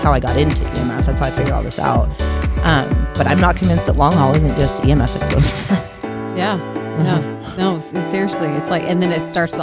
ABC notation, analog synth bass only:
X:1
M:4/4
L:1/16
Q:"Swing 16ths" 1/4=125
K:Amix
V:1 name="Analog synth bass" clef=bass
E,, z E,,,3 z D,, z E,, z2 B,,, E,, z3 | D,, z D,,,3 z A,,, z3 F,,3 z G,,, z | G,,, z G,,3 z D,,, z G,,, z2 D,, G,,, z3 | z16 |
z16 |]